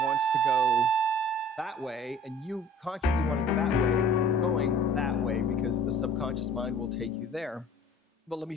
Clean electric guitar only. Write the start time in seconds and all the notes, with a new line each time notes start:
3.04 A#2 F3
3.47 A#2 G3
3.70 A2 G3 C#4 F#4